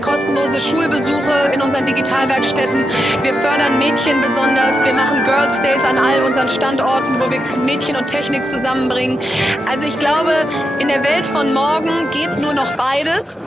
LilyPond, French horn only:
\new Staff \with { instrumentName = "French horn" } { \time 6/8 \key g \minor \tempo 4. = 105 bes8 bes8 bes8 bes8 bes8 bes8 | c'8 c'8 c'8 c'8 c'8 c'8 | bes8 bes8 bes8 bes8 bes8 bes8 | bes8 bes8 bes8 bes8 bes8 bes8 |
a8 c'8 a8 g8 bes8 g8 | ees8 g8 ees8 c'8 a8 c'8 | d8 f8 d8 a8 fis8 a8 | d8 g8 d8 g8 d8 g8 |
\key d \minor g8 a4 d'8 f'8 d'8 | cis'8. b16 cis'8 a4. | f8 f8 f8 f8 f8 f8 | }